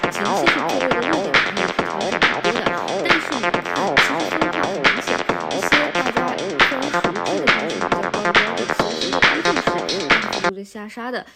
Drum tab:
CC |----------------|----------------|----------------|----------------|
HH |xxoxxxoxxxoxxxox|xxoxxxoxxxoxxxox|xxoxxxoxxxoxxxox|xxoxxxoxxxoxxxox|
TB |----------------|----------------|----------------|----------------|
CP |----x-------x---|----x-------x---|----x-------x---|----x-------x---|
BD |o---o---o-o-o---|o---o---o---o---|o---o---o-o-o---|o---o---o---o---|

CC |----------------|x---------------|
HH |xxoxxxoxxxoxxxox|xxoxxooxxxoxxxox|
TB |----------------|xxxxx-xxx-xxxxxx|
CP |----x-------x---|----x-------x---|
BD |o---o---o-o-o---|o---o---o---o---|